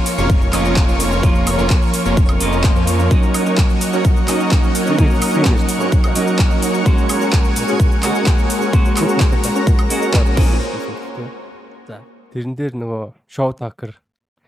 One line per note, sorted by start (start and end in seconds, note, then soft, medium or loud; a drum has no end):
0.00 0.50 F3 medium
0.00 0.50 A#3 medium
0.00 0.50 C#4 medium
0.00 0.51 F4 loud
0.00 10.33 A#4 medium
0.00 3.07 C#5 medium
0.00 3.07 F5 medium
0.00 3.07 C#6 medium
0.06 open hi-hat loud
0.06 shaker medium
0.18 0.51 F1 loud
0.18 0.31 A#3 medium
0.18 0.31 C#4 medium
0.18 0.31 F4 medium
0.18 0.31 A#4 medium
0.18 0.31 C#5 loud
0.18 shaker soft
0.30 kick loud
0.30 shaker soft
0.42 shaker soft
0.52 0.86 F1 loud
0.52 1.20 F3 medium
0.52 1.20 A#3 medium
0.52 0.85 A#3 medium
0.52 0.85 C#4 medium
0.52 1.21 C#4 medium
0.52 0.85 F4 medium
0.52 1.21 F4 medium
0.52 0.85 A#4 medium
0.52 0.85 D#5 medium
0.52 clap medium
0.52 open hi-hat loud
0.52 high woodblock medium
0.52 shaker medium
0.65 shaker soft
0.76 kick loud
0.76 clap loud
0.76 shaker soft
0.88 1.21 F1 medium
0.88 1.21 A#3 medium
0.88 1.21 C#4 medium
0.88 1.21 F4 medium
0.88 1.21 A#4 medium
0.88 1.21 C#5 medium
0.88 shaker soft
1.00 open hi-hat loud
1.00 shaker medium
1.12 shaker soft
1.22 1.56 F1 loud
1.22 2.37 F3 medium
1.22 2.38 A#3 medium
1.22 1.56 A#3 medium
1.22 1.56 C#4 medium
1.22 2.38 C#4 medium
1.22 1.56 F4 medium
1.22 2.38 F4 loud
1.22 1.56 A#4 medium
1.22 1.56 C#5 medium
1.22 kick loud
1.22 shaker soft
1.35 shaker soft
1.47 open hi-hat loud
1.47 high woodblock medium
1.47 shaker medium
1.58 1.69 F1 medium
1.58 1.71 A#3 medium
1.58 1.71 C#4 medium
1.58 1.71 F4 medium
1.58 1.71 A#4 medium
1.58 1.71 C#5 medium
1.58 shaker soft
1.70 kick loud
1.70 clap loud
1.70 shaker soft
1.82 shaker soft
1.94 open hi-hat medium
1.94 shaker medium
2.05 2.38 F1 loud
2.05 2.18 A#3 medium
2.05 2.18 C#4 medium
2.05 2.18 F4 medium
2.05 2.18 A#4 medium
2.05 2.18 C#5 loud
2.05 shaker soft
2.17 kick loud
2.17 shaker soft
2.29 high woodblock medium
2.29 shaker soft
2.39 2.73 F1 loud
2.39 3.08 F3 medium
2.39 3.08 A#3 medium
2.39 2.73 A#3 medium
2.39 2.73 C#4 medium
2.39 3.08 C#4 medium
2.39 2.73 F4 medium
2.39 3.09 F4 loud
2.39 2.73 A#4 medium
2.39 2.73 D#5 medium
2.39 open hi-hat loud
2.39 shaker medium
2.52 shaker soft
2.64 kick loud
2.64 clap loud
2.64 shaker soft
2.76 3.09 F2 loud
2.76 3.08 A#3 medium
2.76 3.08 C#4 medium
2.76 3.08 F4 medium
2.76 3.08 A#4 medium
2.76 3.08 C#5 medium
2.76 shaker soft
2.87 open hi-hat medium
2.87 shaker medium
2.99 shaker soft
3.10 4.25 F#3 medium
3.10 4.25 A#3 medium
3.10 3.43 C#4 medium
3.10 4.26 C#4 medium
3.10 3.43 D#4 medium
3.10 4.26 D#4 loud
3.10 3.43 F#4 medium
3.10 3.43 A#4 medium
3.10 3.43 C#5 medium
3.10 6.82 D#5 medium
3.10 10.33 F#5 medium
3.10 10.34 C#6 medium
3.10 kick loud
3.10 shaker soft
3.23 shaker soft
3.34 open hi-hat loud
3.34 high woodblock medium
3.34 shaker medium
3.46 3.59 C#4 medium
3.46 3.59 D#4 medium
3.46 3.59 F#4 medium
3.46 3.59 A#4 medium
3.46 3.59 C#5 medium
3.46 shaker soft
3.58 kick loud
3.58 clap loud
3.58 shaker soft
3.70 shaker soft
3.81 open hi-hat medium
3.81 shaker medium
3.93 4.06 C#4 medium
3.93 4.06 D#4 medium
3.93 4.06 F#4 medium
3.93 4.06 A#4 medium
3.93 4.06 C#5 medium
3.93 shaker soft
4.05 kick loud
4.05 shaker soft
4.17 shaker soft
4.27 4.95 F#3 medium
4.27 4.95 A#3 medium
4.27 4.61 C#4 medium
4.27 4.96 C#4 medium
4.27 4.61 D#4 medium
4.27 4.96 D#4 medium
4.27 4.61 F#4 medium
4.27 4.61 A#4 medium
4.27 4.61 D#5 medium
4.27 clap medium
4.27 open hi-hat loud
4.27 high woodblock medium
4.27 shaker medium
4.40 shaker soft
4.51 kick loud
4.51 clap loud
4.51 shaker soft
4.63 4.96 C#4 medium
4.63 4.96 D#4 medium
4.63 4.96 F#4 medium
4.63 4.96 A#4 medium
4.63 4.96 C#5 medium
4.63 shaker soft
4.75 open hi-hat medium
4.75 shaker medium
4.87 shaker soft
4.97 6.12 F#3 medium
4.97 6.13 A#3 medium
4.97 5.31 C#4 medium
4.97 6.13 C#4 medium
4.97 5.31 D#4 medium
4.97 6.14 D#4 medium
4.97 5.31 F#4 medium
4.97 5.31 A#4 medium
4.97 5.31 C#5 medium
4.97 kick loud
4.97 shaker soft
5.10 shaker soft
5.22 open hi-hat loud
5.22 high woodblock medium
5.22 shaker medium
5.34 5.46 C#4 medium
5.34 5.46 D#4 medium
5.34 5.46 F#4 medium
5.34 5.46 A#4 medium
5.34 5.46 C#5 medium
5.34 shaker soft
5.45 kick loud
5.45 clap loud
5.45 shaker soft
5.57 shaker soft
5.69 open hi-hat medium
5.69 shaker medium
5.80 5.93 C#4 medium
5.80 5.93 D#4 medium
5.80 5.93 F#4 medium
5.80 5.93 A#4 medium
5.80 5.93 C#5 loud
5.80 shaker soft
5.92 kick loud
5.92 shaker soft
6.04 high woodblock medium
6.04 shaker soft
6.14 6.83 F#3 medium
6.14 6.83 A#3 medium
6.14 6.48 C#4 medium
6.14 6.83 C#4 medium
6.14 6.48 D#4 medium
6.14 6.84 D#4 medium
6.14 6.48 F#4 medium
6.14 6.48 A#4 medium
6.14 6.48 D#5 medium
6.14 open hi-hat loud
6.14 shaker medium
6.27 shaker soft
6.39 kick loud
6.39 clap loud
6.39 shaker soft
6.51 6.83 C#4 medium
6.51 6.83 D#4 medium
6.51 6.83 F#4 medium
6.51 6.83 A#4 medium
6.51 6.83 C#5 medium
6.51 shaker soft
6.62 open hi-hat medium
6.62 shaker medium
6.74 shaker soft
6.85 8.00 G#3 medium
6.85 8.00 A#3 medium
6.85 8.01 C#4 medium
6.85 7.18 F#4 medium
6.85 8.01 F#4 loud
6.85 7.18 G#4 medium
6.85 8.72 G#5 medium
6.85 kick loud
6.85 shaker soft
6.98 shaker soft
7.09 open hi-hat medium
7.09 high woodblock medium
7.09 shaker medium
7.21 7.34 C#4 medium
7.21 7.34 F#4 medium
7.21 7.34 G#4 medium
7.21 7.34 A#4 medium
7.21 7.34 C#5 medium
7.21 shaker soft
7.33 kick loud
7.33 clap loud
7.33 shaker soft
7.45 shaker soft
7.56 open hi-hat medium
7.56 shaker medium
7.68 7.81 C#4 medium
7.68 7.81 F#4 medium
7.68 7.81 G#4 medium
7.68 7.81 A#4 medium
7.68 7.81 C#5 medium
7.68 shaker soft
7.80 kick loud
7.80 shaker soft
7.92 shaker soft
8.02 8.70 G#3 medium
8.02 8.71 A#3 medium
8.02 8.36 C#4 medium
8.02 8.71 C#4 medium
8.02 8.36 F#4 medium
8.02 8.71 F#4 medium
8.02 8.36 G#4 medium
8.02 8.36 A#4 medium
8.02 8.36 D#5 medium
8.02 clap medium
8.02 open hi-hat loud
8.02 high woodblock medium
8.02 shaker medium
8.15 shaker soft
8.26 kick loud
8.26 clap loud
8.26 shaker soft
8.38 8.71 C#4 medium
8.38 8.71 F#4 medium
8.38 8.71 G#4 medium
8.38 8.71 A#4 medium
8.38 8.71 C#5 medium
8.38 shaker soft
8.50 open hi-hat medium
8.50 shaker medium
8.62 shaker soft
8.72 9.87 G#3 medium
8.72 9.88 A#3 medium
8.72 9.06 C#4 medium
8.72 9.88 C#4 medium
8.72 9.06 F#4 medium
8.72 9.88 F#4 loud
8.72 9.06 G#4 medium
8.72 9.06 A#4 medium
8.72 9.06 C#5 medium
8.72 10.36 A#5 medium
8.72 kick loud
8.72 shaker soft
8.85 shaker soft
8.97 clap medium
8.97 open hi-hat loud
8.97 high woodblock medium
8.97 shaker medium
9.09 9.21 C#4 medium
9.09 9.21 F#4 medium
9.09 9.21 G#4 medium
9.09 9.21 A#4 medium
9.09 9.21 C#5 loud
9.09 shaker soft
9.20 kick loud
9.20 clap loud
9.20 shaker soft
9.32 shaker soft
9.44 open hi-hat medium
9.44 shaker medium
9.55 9.68 C#4 medium
9.55 9.68 F#4 medium
9.55 9.68 G#4 medium
9.55 9.68 A#4 medium
9.55 9.68 C#5 medium
9.55 shaker soft
9.67 kick loud
9.67 shaker soft
9.79 high woodblock medium
9.79 shaker soft
9.89 10.37 G#3 medium
9.89 10.34 A#3 medium
9.89 10.23 C#4 medium
9.89 10.37 C#4 medium
9.89 10.23 F#4 medium
9.89 10.38 F#4 medium
9.89 10.23 G#4 medium
9.89 10.23 A#4 medium
9.89 10.23 D#5 medium
9.89 open hi-hat loud
9.89 shaker medium
10.02 shaker soft
10.14 kick loud
10.14 clap loud
10.14 shaker soft
10.26 10.36 C#4 medium
10.26 10.38 F#4 medium
10.26 10.36 G#4 medium
10.26 10.36 A#4 medium
10.26 10.38 C#5 medium
10.26 shaker soft
10.36 10.59 A#1 loud
10.36 10.54 A#3 medium
10.36 10.59 A#3 medium
10.36 10.55 C4 medium
10.36 10.55 C#4 medium
10.36 10.55 F4 medium
10.36 10.55 G#4 medium
10.36 10.59 G#4 medium
10.36 10.56 G#4 loud
10.36 10.59 C5 medium
10.36 10.55 C5 medium
10.36 10.59 C#5 medium
10.36 kick loud
10.36 crash medium